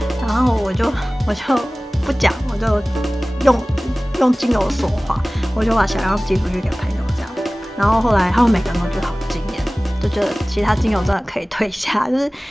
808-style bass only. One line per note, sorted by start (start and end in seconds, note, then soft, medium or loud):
0.00 0.64 B1 medium
0.74 0.82 B1 medium
0.93 1.19 F#1 loud
1.94 2.20 B1 loud
2.22 2.30 B1 medium
2.40 2.66 F#1 loud
2.67 2.84 B1 medium
2.86 3.58 B1 medium
3.69 3.77 B1 medium
3.87 4.13 F#1 loud
4.52 4.72 F#1 loud
4.70 4.87 D2 medium
4.88 5.15 E1 loud
5.16 5.24 E1 medium
5.35 5.61 B1 loud
5.62 5.79 E1 medium
5.80 6.53 E1 medium
6.63 6.71 E1 medium
6.82 7.08 B1 loud
7.83 8.09 E1 loud
8.11 8.19 E1 medium
8.29 8.55 B1 loud
8.57 8.73 E1 medium
8.75 9.47 E1 medium
9.58 9.66 E1 medium
9.77 10.02 B1 loud
10.40 10.60 B1 loud
10.59 10.70 G1 medium
10.68 10.76 A1 medium
10.77 11.04 B1 loud
11.05 11.13 B1 medium